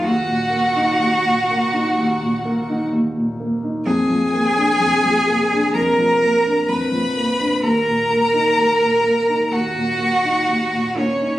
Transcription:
<<
  \new Staff \with { instrumentName = "Violin" } { \time 4/4 \key ees \minor \tempo 4 = 63 ges''2. r4 | aes''2 bes''4 ces'''4 | bes''2 ges''4. des''8 | }
  \new Staff \with { instrumentName = "Cello" } { \time 4/4 \key ees \minor ges'2. r4 | aes'2 bes'4 ces''4 | bes'2 ges'4. des'8 | }
  \new Staff \with { instrumentName = "Grand piano" } { \clef bass \time 4/4 \key ees \minor ees,16 bes,16 bes16 ees'16 ees,16 bes,16 bes16 ees'16 ees,16 bes,16 bes16 ees'16 ees,16 bes,16 bes16 ees'16 | f,16 f16 bes16 d'16 f,16 f16 bes16 d'16 f,16 f16 bes16 d'16 f,16 f16 bes16 d'16 | ees,16 bes,16 bes16 ees'16 ees,16 bes,16 bes16 ees'16 ees,16 bes,16 bes16 ees'16 ees,16 bes,16 bes16 ees'16 | }
>>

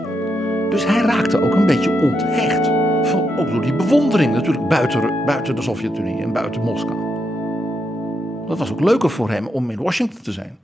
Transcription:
<<
  \new Staff \with { instrumentName = "Flugelhorn" } { \time 12/8 \key a \major \tempo 4. = 48 cis''4 d''8 e''4. fis''4. e''4 gis''8 | gis''4 r8 a''1 r8 | }
  \new Staff \with { instrumentName = "French horn section" } { \time 12/8 \key a \major a'2. r4. e'4. | e'4. e'1 r8 | }
  \new Staff \with { instrumentName = "Euphonium" } { \time 12/8 \key a \major a2 b4 cis'4. d'4. | cis'4. cis'1 r8 | }
  \new Staff \with { instrumentName = "Trombone" } { \time 12/8 \key a \major a2. a4. gis4. | a4. a1 r8 | }
  \new Staff \with { instrumentName = "Tuba" } { \clef bass \time 12/8 \key a \major fis,2. e,4. e,4. | a,,1~ a,,4. r8 | }
>>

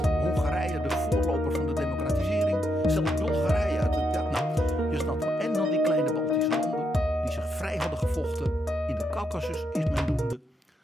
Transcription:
<<
  \new Staff \with { instrumentName = "Soft synth lead" } { \time 4/4 \key ees \minor \tempo 4 = 139 ges''2 f''4 r4 | ees''2.~ ees''8 d''8 | ges''2 f''4 r4 | ees''2. f''8 ges''8 |
r1 | r1 | }
  \new Staff \with { instrumentName = "Grand piano" } { \time 4/4 \key ees \minor ees''8. d''16 ees''8. ees''8. ces''8 bes'4 | ees''8. d''16 ees''8. ces''16 bes'8 ees''4 bes'8 | ees''8. d''16 ees''8. ees''8. ces''8 bes'4 | ees''8. d''16 ees''8. ces''16 bes'8 ees''4 bes'8 |
ees''8. d''16 ees''8. ees''8. ces''8 bes'4 | ees''8. d''16 ees''8. ces''16 bes'8 ees''4 bes'8 | }
  \new Staff \with { instrumentName = "Ambient pad" } { \time 4/4 \key ees \minor <ees ees' ges' bes'>1~ | <ees ees' ges' bes'>1 | <ees ees' ges' bes'>1~ | <ees ees' ges' bes'>1 |
r1 | r1 | }
  \new Staff \with { instrumentName = "Synth keys" } { \time 4/4 \key ees \minor ees8 ees'8 ees''8 ees''8 ees8 ees'8 bes8 ees8 | ees8 ees'8 ees''8 ees''8 ees8 ees'8 bes8 ees8 | ees8 ees'8 ees''8 ees''8 ees8 ees'8 bes8 ees8 | ees8 ees'8 ees''8 ees''8 ees8 ees'8 bes8 ees8 |
r1 | r1 | }
  \new Staff \with { instrumentName = "808-style bass" } { \clef bass \time 4/4 \key ees \minor ees,8. ees,4.~ ees,16 ees,4.~ | ees,8. ges,4.~ ges,16 ees8 ees,8. ges,16 | ees,8. ees,4~ ees,16 ees8 ees,4. | r1 |
ees,2~ ees,8 ees,4 ees,8~ | ees,2~ ees,8 ees16 ees,16 ees,16 bes,8. | }
  \new DrumStaff \with { instrumentName = "Drums" } \drummode { \time 4/4 <hh bd>8. bd16 r8 hh8 <hc hh>8 <hh bd>16 hh16 r8 <hh ss>8 | hh8. <hh bd>16 r8 hh8 hh8 bd16 hh16 hc16 hh16 ss8 | <hh bd>8. bd16 r8 hh8 <hc hh>8 <hh bd>16 hh16 r8 <hh ss>8 | hh8. hh16 r8 <hh ss>8 hh8. hh16 hc16 hh8. |
<hh bd>8. hh16 r8 hh8 <hc hh>8 bd16 hh16 r16 hh16 bd8 | hh8. hh16 r8 hh8 hh8 hh16 bd16 <hc hh>16 bd16 hh8 | }
>>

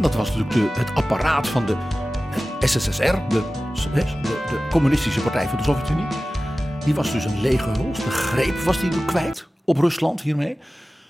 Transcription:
<<
  \new Staff \with { instrumentName = "Trumpet" } { \time 4/4 \key d \mixolydian \tempo 4 = 128 r4 b'4 a'4 g'8 fis'8 | fis'2 r2 | r4 c''4 b'4 a'8 fis'8 | fis'2 r2 |
r4 c''4 b'4 a'8 e'8 | }
  \new Staff \with { instrumentName = "Clean electric guitar" } { \time 4/4 \key d \mixolydian b8 d'8 fis'8 b8 d'8 b8 fis'8 b8 | b8 d'8 fis'8 b8 d'8 b8 fis'8 b8 | a8 c'16 d'16 fis'8 a8 d'8 a8 fis'8 a8 | a8 c'16 d'16 fis'8 a8 d'8 a8 e'16 fis'16 a8 |
e8 c'8 g'8 a8 c'8 a8 g'8 a8 | }
  \new Staff \with { instrumentName = "Twelve-string acoustic guitar" } { \time 4/4 \key d \mixolydian <g, d fis b d'>8 <fis b d'>8 <d fis b d'>4. <fis b d'>8 <d fis b d'>8 <fis b d'>8 | <g, d fis b d'>8 <fis b d'>8 <d fis b d'>4. <fis b d'>8 <d fis b d'>8 <fis b d'>8 | <d fis a d'>8 <fis a d'>8 <d fis a d'>4. <fis a d'>8 <d fis a d'>8 <fis a d'>8 | <d fis a d'>8 <fis a d'>8 <d fis a d'>4. <fis a d'>8 <d fis a d'>8 <fis a d'>8 |
<c g a e'>8 <g a e'>8 <c g a e'>4. <g a e'>8 <c g a e'>8 <g a e'>8 | }
  \new Staff \with { instrumentName = "Picked electric bass" } { \clef bass \time 4/4 \key d \mixolydian g,,8 g,,8. r16 g,,8 g,,8 g,,8 a,,8 fis,,8 | g,,8 g,,8. r16 g,,8 g,,8 g,,8 a,,8 c,8 | d,8 d,8. r16 d,8 d,8 d,8 e,8 c,8 | d,8 d,8. r16 d,8 d,8 d,8 e,8 b,,8 |
c,8 c,8. r16 c,8 c,8 c,8 d,8 b,,8 | }
  \new DrumStaff \with { instrumentName = "Drums" } \drummode { \time 4/4 <hh bd>8 <hh bd>8 <hh sn>8 hh8 <hh bd>8 <hh bd>8 <hh sn>8 hh8 | <hh bd>8 <hh bd>8 <hh sn>8 <hh bd sn>8 <hh bd>8 <hh bd>8 <hh sn>8 hh8 | <hh bd>8 <hh bd>8 <hh sn>8 hh8 <hh bd>8 <hh bd>8 <hh sn>8 hh8 | <hh bd>8 <hh bd>8 <hh sn>8 <hh bd>8 <hh bd>8 hh8 <hh sn>8 hh8 |
<hh bd>8 <hh bd>8 <hh sn>8 hh8 <hh bd>8 <hh bd>8 <hh sn>8 hh8 | }
>>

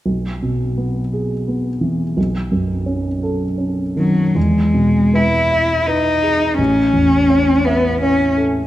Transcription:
<<
  \new Staff \with { instrumentName = "Cello" } { \time 3/4 \key e \major \tempo 4 = 84 r2. | r2 r8 fis8 | gis4 e'4 dis'4 | cis'4. b8 cis'8 r8 | }
  \new Staff \with { instrumentName = "Grand piano" } { \time 3/4 \key e \major b,,8 b,8 b8 gis'8 b8 e8 | b,,8 fis,8 cis'8 a'8 cis'8 dis8 | e,8 b,8 b'8 e''8 b'8 gis'8 | a,,8 e,8 cis''8 e''8 cis''8 a'8 | }
>>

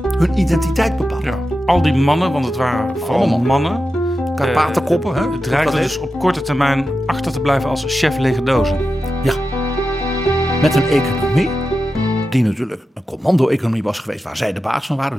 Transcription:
<<
  \new Staff \with { instrumentName = "Felt piano" } { \time 7/8 \key a \minor \tempo 4 = 123 g'8 c'8 e'8 c'8 g'8 b8 g'8 | c'8 aes'8 c'8 aes'8 c'8 aes'8 c'8 | aes'8 c'8 f'8 c'8 aes'8 c'8 aes'8 | e'8 a'8 c'8 a'8 c'8 a'8 c'8 |
a'8 c'8 a'8 c'8 a'8 c'8 g'8 | d'8 g'8 b8 g'8 b8 g'8 b8 | g'8 b8 g'8 b8 g'8 b8 g'8 | a8 r2. | }
  \new Staff \with { instrumentName = "String section" } { \time 7/8 \key a \minor r2. r8 | r2. r8 | r2. r8 | r2. r8 |
r2. r8 | <e d' g'>2.~ <e d' g'>8~ | <e d' g'>2.~ <e d' g'>8 | <e c' a'>8 r2. | }
  \new Staff \with { instrumentName = "Upright bass" } { \clef bass \time 7/8 \key a \minor c,2.~ c,8 | f,2.~ f,8 | f,2.~ f,8 | a,,2.~ a,,8 |
a,,2.~ a,,8 | e,,2.~ e,,8 | e,,2.~ e,,8 | a,,8 r2. | }
>>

